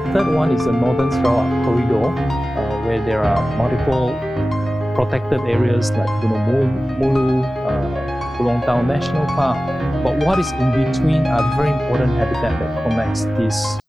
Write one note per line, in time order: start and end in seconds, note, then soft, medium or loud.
0.04 1.08 F1 medium
0.04 1.08 F2 medium
0.04 0.27 F5 medium
0.19 0.41 D6 loud
0.32 0.54 F5 medium
0.46 0.68 A4 medium
0.60 0.81 D6 medium
0.73 0.94 F5 medium
0.86 1.07 A4 medium
0.99 1.12 D6 medium
1.11 2.13 F1 medium
1.11 2.13 F2 loud
1.11 1.32 F5 medium
1.25 1.45 C6 loud
1.38 1.58 F5 medium
1.51 1.71 G#4 medium
1.64 1.84 C6 medium
1.77 1.98 F5 medium
1.90 2.11 G#4 medium
2.04 2.17 C6 medium
2.16 3.21 C#2 loud
2.16 2.38 F5 medium
2.30 2.51 A#5 loud
2.43 2.65 F5 medium
2.57 2.78 G#4 medium
2.71 2.92 A#5 medium
2.83 3.05 F5 medium
2.97 3.18 G#4 medium
3.11 3.24 A#5 medium
3.23 3.77 D#1 medium
3.23 3.77 D#2 medium
3.23 3.46 D#5 medium
3.36 3.59 C6 loud
3.51 3.73 D#5 medium
3.65 3.79 G#4 medium
3.79 4.35 D#2 medium
3.79 4.02 D#5 medium
3.92 4.16 A#5 loud
4.08 4.31 D#5 medium
4.22 4.37 G4 medium
4.36 5.49 G#1 medium
4.36 5.50 G#2 medium
4.36 4.61 D#5 medium
4.51 4.75 C6 medium
4.66 4.90 D#5 medium
4.81 5.04 G#4 medium
4.95 5.19 C6 medium
5.09 5.33 D#5 medium
5.24 5.48 G#4 medium
5.38 5.53 C6 medium
5.52 6.59 G#1 medium
5.52 6.59 G#2 medium
5.67 5.90 D#4 medium
5.80 6.03 C5 medium
5.94 6.16 G#5 medium
6.07 6.30 C6 loud
6.21 6.43 G#5 medium
6.35 6.57 D#5 medium
6.48 6.62 C5 medium
6.61 7.66 C2 medium
6.75 6.98 D#4 medium
6.89 7.11 D#5 medium
7.03 7.25 G#5 medium
7.15 7.38 D#6 loud
7.29 7.51 G#5 medium
7.43 7.64 D#5 medium
7.56 7.69 G#4 medium
7.69 8.72 C#2 medium
7.82 8.04 F4 medium
7.96 8.17 C#5 medium
8.08 8.30 G#5 medium
8.21 8.43 C#6 loud
8.34 8.57 G#5 medium
8.48 8.70 F5 medium
8.62 8.76 C#5 medium
8.74 9.77 F1 medium
8.74 9.78 F2 loud
8.88 9.10 F4 medium
9.01 9.23 C#5 medium
9.15 9.36 G#5 medium
9.29 9.50 C#6 loud
9.41 9.63 G#5 medium
9.54 9.76 F5 medium
9.68 9.81 C#5 medium
9.80 10.82 C#2 medium
9.93 10.15 D#4 medium
10.06 10.28 D#5 medium
10.21 10.42 G5 loud
10.33 10.54 D#6 loud
10.47 10.68 G5 loud
10.60 10.81 D#5 medium
10.73 10.86 G4 medium
10.86 11.90 C2 loud
11.00 11.20 D#4 medium
11.13 11.33 D#5 medium
11.25 11.46 G#5 loud
11.39 11.60 D#6 loud
11.52 11.74 G#5 loud
11.66 11.88 D#5 medium
11.80 11.93 G#4 medium
11.94 12.47 C#2 loud
12.08 12.29 F4 medium
12.21 12.43 C#5 medium
12.34 12.48 A#5 loud
12.50 13.04 D#2 loud
12.62 12.85 D#4 medium
12.76 12.99 C#5 medium
12.91 13.05 G5 loud
13.04 13.80 G#1 medium
13.04 13.80 G#2 medium
13.20 13.43 D#4 medium
13.35 13.58 C5 medium
13.50 13.72 G#5 medium
13.64 13.80 C6 medium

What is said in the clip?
third one is the Northern Sarawak corridor, uh, where there are multiple protected areas like Gunung Mulu, uh, Pulau National Park, but what is in between are very important habitat that connects these